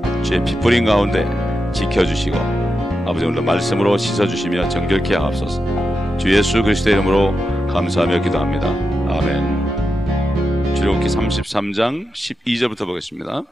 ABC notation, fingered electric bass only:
X:1
M:4/4
L:1/16
Q:"Swing 16ths" 1/4=105
K:Bbm
V:1 name="Fingered electric bass" clef=bass
B,,,4 F,,2 B,,,6 B,,,2 A,,,2 | B,,,4 F,,2 B,,8 z2 | F,,,4 C,,2 F,,,6 F,,,2 F,,,2 | G,,,4 D,,2 G,,2 G,,2 G,,,3 A,,, C,,2 |
D,,4 A,,,2 D,,6 D,,2 C,,2 |]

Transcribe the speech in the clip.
주의 핏뿌린 가운데 지켜주시고 아버지 오늘도 말씀으로 씻어주시며 정결케 하옵소서. 주 예수 그리스도의 이름으로 감사하며 기도합니다. 아멘. 출애굽기 33장 12절부터 보겠습니다.